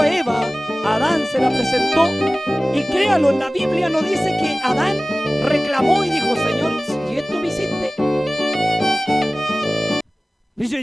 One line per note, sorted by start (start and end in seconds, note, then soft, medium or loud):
0.00 0.13 A3 medium
0.00 0.14 D4 soft
0.00 0.14 A4 medium
0.00 0.27 G5 medium
0.27 0.61 D2 medium
0.27 0.48 A3 medium
0.27 0.48 D4 medium
0.27 0.49 F#4 medium
0.27 0.43 F#5 medium
0.42 0.55 D5 medium
0.54 0.85 D#5 medium
0.68 0.89 A3 medium
0.68 0.89 D4 soft
0.68 0.90 A4 medium
0.83 1.16 A1 medium
0.83 1.38 D5 medium
1.09 1.24 A3 medium
1.09 1.24 D4 medium
1.09 1.24 F#4 medium
1.37 1.72 C2 medium
1.37 1.58 C4 medium
1.37 1.58 D#4 medium
1.37 1.59 G4 medium
1.37 1.51 F#5 medium
1.52 1.64 G5 loud
1.64 1.94 G5 medium
1.77 1.99 C4 medium
1.77 1.99 D#4 medium
1.77 2.00 G4 medium
1.92 2.27 G2 medium
1.92 2.06 D#5 medium
2.04 2.22 D5 medium
2.19 2.34 C4 medium
2.19 2.34 D#4 medium
2.19 2.35 G4 medium
2.19 2.29 D#5 medium
2.27 2.36 F#5 medium
2.34 2.60 D#5 medium
2.46 2.82 C2 medium
2.46 2.68 C4 medium
2.46 2.69 D#4 medium
2.46 2.69 G4 medium
2.61 2.78 C5 medium
2.77 3.05 D5 medium
2.88 3.10 C4 medium
2.88 3.10 D#4 soft
2.88 3.10 G4 medium
3.04 3.37 G2 medium
3.04 3.45 C5 medium
3.30 3.45 C4 medium
3.30 3.45 D#4 medium
3.30 3.45 G4 medium
3.58 3.92 D2 medium
3.58 3.79 A3 medium
3.58 3.80 D4 medium
3.58 3.80 F#4 medium
3.58 3.89 C5 medium
3.88 4.17 D5 medium
4.00 4.21 A3 medium
4.00 4.21 D4 soft
4.00 4.22 F#4 medium
4.14 4.47 A1 medium
4.14 4.46 F#5 medium
4.41 4.55 A3 medium
4.41 4.55 D4 soft
4.41 4.56 F#4 medium
4.41 4.72 G5 medium
4.68 5.02 D2 medium
4.68 4.89 A3 medium
4.68 4.89 D4 medium
4.68 4.90 F#4 medium
4.68 4.84 F#5 medium
4.86 5.01 D5 medium
4.99 5.28 D#5 medium
5.09 5.30 A3 medium
5.09 5.31 D4 medium
5.09 5.31 A4 medium
5.24 5.57 D2 medium
5.24 5.80 D5 medium
5.51 5.65 A3 soft
5.51 5.65 D4 medium
5.51 5.66 F#4 medium
5.78 6.13 D#2 medium
5.78 5.99 A#3 medium
5.78 6.00 D#4 medium
5.78 6.01 G4 medium
5.78 5.97 F#5 medium
5.96 6.08 G5 medium
6.10 6.34 G5 medium
6.21 6.41 A#3 medium
6.21 6.42 D#4 soft
6.21 6.42 G4 medium
6.35 6.68 A1 medium
6.35 6.53 D#5 medium
6.51 6.65 D5 medium
6.61 6.75 A#3 medium
6.61 6.76 D#4 medium
6.61 6.76 G4 medium
6.61 6.80 D#5 medium
6.78 6.93 D5 medium
6.88 7.22 D2 medium
6.88 7.09 A3 medium
6.88 7.09 D4 medium
6.88 7.10 F#4 medium
6.88 7.20 C5 medium
7.18 7.33 D5 medium
7.28 7.50 A3 medium
7.28 7.50 D4 medium
7.28 7.51 F#4 medium
7.28 7.44 D#5 medium
7.44 7.77 A1 medium
7.44 7.96 D5 medium
7.71 7.84 A3 medium
7.71 7.85 D4 soft
7.71 7.85 F#4 medium
7.98 8.32 D2 medium
7.98 8.19 A3 medium
7.98 8.19 D4 medium
7.98 8.19 F#4 medium
7.98 8.28 C5 medium
8.26 8.55 D5 medium
8.38 8.59 A3 medium
8.38 8.59 D4 soft
8.38 8.60 F#4 medium
8.53 8.86 A1 medium
8.53 8.80 F#5 loud
8.80 8.94 A3 medium
8.80 8.94 D4 medium
8.80 8.95 F#4 medium
8.80 9.07 G5 medium
9.07 9.41 D2 medium
9.07 9.28 A3 medium
9.07 9.28 D4 medium
9.07 9.29 A4 medium
9.07 9.23 F#5 medium
9.22 9.35 D5 medium
9.35 9.64 D#5 medium
9.49 9.69 A3 medium
9.49 9.69 D4 medium
9.49 9.70 F#4 medium
9.62 9.95 A1 medium
9.62 10.01 D5 loud
9.89 10.01 A3 medium
9.89 10.01 D4 medium
9.89 10.01 F#4 medium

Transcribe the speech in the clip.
a Eva, Adán se la presentó. Y créalo, la Biblia no dice que Adán reclamó y dijo, Señor, si esto me hiciste, dice,